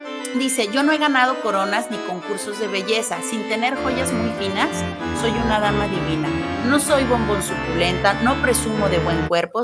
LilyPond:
<<
  \new Staff \with { instrumentName = "Pipe organ" } { \time 3/4 \key a \phrygian \tempo 4 = 97 << { a'16 b'16 c''8 d''16 e''16 c''8 b'16 a'16 fis'8 | gis'8 a'8 b'16 c''16 d''8 a'4 | f'4 g'4 gis'4 | a'8 g'16 f'16 e'4 f'4 |
a'4 a'2 | } \\ { c'4 d'4 dis'4 | e'8 d'16 c'16 b4 c'4 | d'2 b4 | e'4 cis'4 d'4 |
a16 b16 c'8 d'16 e'16 c'8 b16 a16 fis8 | } >> }
  \new Staff \with { instrumentName = "Pipe organ" } { \clef bass \time 3/4 \key a \phrygian r2. | r2. | <d, d>16 <e, e>16 <f, f>8 <g, g>16 a16 <f, f>8 <e, e>16 <d, d>16 <b,, b,>8 | <cis, cis>8 <d, d>8 <e, e>16 <f, f>16 <g, g>8 <d, d>4 |
<c, c>4 <d, d>4 <dis, dis>4 | }
>>